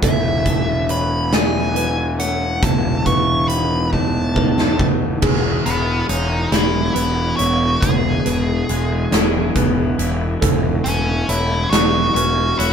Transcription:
Already playing: ambient pad E3 G#5
0.01 picked electric bass E1, clean electric guitar E3, ambient pad C#4 A4 F#5, felt piano A4, lead electric guitar E5, kick, closed hi-hat
0.45 clean electric guitar A3, kick, closed hi-hat
0.89 clean electric guitar E3, felt piano C#5, lead electric guitar B5, closed hi-hat
1.33 clean electric guitar A3, lead electric guitar G#5, snare, closed hi-hat
1.75 clean electric guitar E3, felt piano B4, closed hi-hat
2.19 clean electric guitar A3, felt piano C#5, lead electric guitar F#5, closed hi-hat
2.61 picked electric bass E1, clean electric guitar E2, ambient pad B3 C#5 D#5, lead electric guitar A5, kick, closed hi-hat
3.06 clean electric guitar B2, felt piano B4, lead electric guitar C#6, kick, closed hi-hat
3.48 clean electric guitar D#3, lead electric guitar B5, closed hi-hat
3.92 clean electric guitar A3, lead electric guitar A5, kick
4.35 clean electric guitar D#3, felt piano B4, kick
4.58 snare
4.79 clean electric guitar A3, kick
5.21 picked electric bass E1, clean electric guitar E2, ambient pad E3 G#3 B3, felt piano G#4, kick, crash
5.65 picked electric bass E1, clean electric guitar B2, lead electric guitar B3, closed hi-hat
6.08 picked electric bass E1, clean electric guitar G#3, lead electric guitar D#4, felt piano C#5, closed hi-hat
6.52 picked electric bass E1, clean electric guitar E4, lead electric guitar E4, snare, closed hi-hat
6.94 picked electric bass E1, clean electric guitar B3, lead electric guitar E4, felt piano B4, closed hi-hat
7.36 picked electric bass E1, clean electric guitar E4, lead electric guitar F#4, felt piano C#5, closed hi-hat
7.81 picked electric bass E1, clean electric guitar E2, lead electric guitar G#4, kick, closed hi-hat
8.25 picked electric bass E1, clean electric guitar B2, felt piano B4, closed hi-hat
8.69 picked electric bass E1, clean electric guitar G#3, closed hi-hat
9.12 picked electric bass E1, clean electric guitar E4, snare, closed hi-hat
9.55 picked electric bass E1, clean electric guitar B3, felt piano B4, kick, closed hi-hat
9.99 picked electric bass E1, clean electric guitar E4, closed hi-hat
10.41 picked electric bass E1, clean electric guitar E3, ambient pad F#3 A3, felt piano A4, kick, closed hi-hat
10.84 picked electric bass E1, clean electric guitar A3, lead electric guitar C#4, closed hi-hat
11.28 picked electric bass E1, clean electric guitar A3, lead electric guitar E4, felt piano C#5, closed hi-hat
11.70 picked electric bass E1, lead electric guitar F#4, clean electric guitar F#4, snare, closed hi-hat
12.14 picked electric bass E1, clean electric guitar C#4, lead electric guitar F#4, felt piano B4, closed hi-hat
12.58 picked electric bass E1, lead electric guitar E4, clean electric guitar F#4, felt piano C#5, closed hi-hat

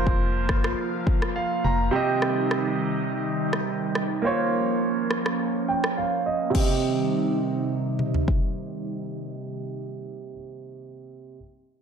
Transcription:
Already playing: fm bass F1, grand piano F3 F4 A#4 C5, analog synth pad F3 A#3 F4
0.07 kick
0.49 fm bass G1, kick, cross-stick
0.64 cross-stick
1.07 kick
1.22 cross-stick
1.36 grand piano F5
1.64 fm bass F1, grand piano A#5
1.91 grand piano C3 C4 G4, analog synth pad D#3 G3 D#4
1.96 grand piano D#5
2.22 cross-stick
2.51 cross-stick
3.53 cross-stick
3.95 cross-stick
4.22 analog synth pad F3 A#3 C#4, grand piano A#3 F4 C5
4.26 grand piano C#5
5.11 cross-stick
5.26 cross-stick
5.68 grand piano G5
5.84 cross-stick
5.97 grand piano F5
6.26 grand piano D#5
6.50 grand piano C3 C4
6.55 analog synth pad C3 D#3 G3 D#4, grand piano G4, kick, crash
6.59 grand piano D#5
7.99 mid tom
8.14 floor tom
8.28 kick

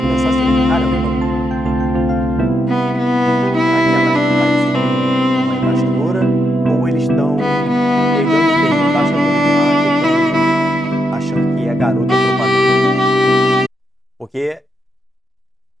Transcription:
Already playing: cello C4
0.03 synth keys C2 D3 A3 C4 F4
0.47 synth keys C2 D3 A3 C4 F4
0.91 synth keys C2 D3 A3 C4 F4 C6
1.21 synth keys A5
1.51 synth keys G5
1.65 synth keys C2 D3 A3 C4 F4 A5
1.80 synth keys G5
1.94 synth keys C2 D3 A3 C4 F4
2.09 synth keys F5
2.38 synth keys C3 G3 B3 E4
2.69 cello B3
2.98 cello B3
3.27 synth keys C3 G3 B3 E4
3.42 synth keys C3 G3 B3 G4
3.57 cello E4
3.86 synth keys C3 G3 B3 D4
3.93 synth keys E4
4.16 cello D4
4.30 synth keys C3 G3 B3 E4
4.74 synth keys C3 G3 E4 B4, cello C4
5.62 synth keys C3 G3 B3 E4
5.77 synth keys C3 G3 B3 E4
6.21 synth keys C3 G3 B3 E4
6.65 synth keys C3 G3 B3 E4
7.09 synth keys D3 G3 B3 E4
7.39 cello B3
7.69 cello B3
7.97 synth keys D3 G3 B3 E4
8.12 synth keys D3 G3 B3 E4
8.27 cello E4
8.56 synth keys D3 F#3 B3 E4
8.63 synth keys G3
8.71 cello D4
9.00 synth keys D3 G3 B3 E4
9.15 cello D4
9.44 synth keys D3 G3 B3 E4
10.04 cello E4
10.33 synth keys D3 G3 B3 E4, cello E4
10.47 synth keys D3 G3 B3 E4
10.91 synth keys D3 G3 B3 E4
11.36 synth keys D3 G3 B3 E4
11.80 synth keys C3 G3 B3 E4
12.10 cello G4
12.40 cello G4
12.68 synth keys C3 G3 B3 E4
12.83 synth keys C3 G3 B3 D4
12.98 cello G4
13.27 synth keys C3 G3 B3 E4

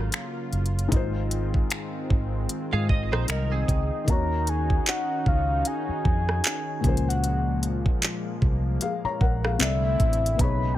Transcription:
Already playing: analog synth pad C#3 F#3 A#3 F4, felt piano F#3 C#4 F4 G#4 A#4
0.12 finger snap, closed hi-hat
0.53 fingered electric bass F#1, closed hi-hat
0.66 closed hi-hat
0.79 closed hi-hat
0.88 fingered electric bass G#1, felt piano G#2 G#3, analog synth pad D#3 G#3 C4, kick, closed hi-hat
0.92 felt piano D#4 F4 C5
1.31 closed hi-hat
1.54 kick
1.70 finger snap, closed hi-hat
2.10 fingered electric bass G#1, kick
2.49 closed hi-hat
2.73 fingered electric bass G#2, clean electric guitar G#4 F5
2.89 fingered electric bass G#1, clean electric guitar D#5, kick
3.12 fingered electric bass A#1, clean electric guitar D#4 C5, cross-stick
3.28 fingered electric bass C2, clean electric guitar A#4, soft synth lead D#5, finger snap, closed hi-hat
3.52 clean electric guitar C4 G#4
3.68 fingered electric bass C#2, kick, closed hi-hat
4.04 fingered electric bass D#2, felt piano D#3 A#3 D#4, analog synth pad D#3 C#4 D#4 F#4, kick, closed hi-hat
4.10 felt piano F#4 C#5, soft synth lead A#5
4.47 soft synth lead G#5, closed hi-hat
4.70 kick
4.86 soft synth lead F#5, clap, closed hi-hat
5.26 fingered electric bass C#2, soft synth lead F5, kick
5.65 soft synth lead G#5, closed hi-hat
5.89 muted fingered electric bass stroke
6.05 fingered electric bass F2, kick
6.29 cross-stick
6.44 clap, closed hi-hat
6.81 fingered electric bass C#2, felt piano A#2 F3 C#4, analog synth pad A#2 F3 G#3 A#3, kick, closed hi-hat
6.85 felt piano G#4 A#4 C5
6.97 closed hi-hat
7.08 soft synth lead F#5, closed hi-hat
7.24 closed hi-hat
7.63 closed hi-hat
7.86 kick
8.02 clap, closed hi-hat
8.42 fingered electric bass C2, kick
8.81 felt piano G#4 F5, closed hi-hat
9.04 felt piano C#5 A#5, muted fingered electric bass stroke
9.21 fingered electric bass A#1, felt piano A#4 F#5, kick
9.44 felt piano G#4 F5, cross-stick
9.59 fingered electric bass C2, felt piano C3 C4 E4 A4, analog synth pad D3 A3 C4 E4, soft synth lead E5, clap, closed hi-hat
9.63 felt piano D5
10.00 fingered electric bass A1, kick, closed hi-hat
10.13 closed hi-hat
10.26 closed hi-hat
10.36 fingered electric bass B1, felt piano B2 B3 D#4, analog synth pad C#3 G#3 B3 D#4, kick, closed hi-hat
10.40 felt piano G#4 C#5, soft synth lead B5
10.74 soft synth lead G5

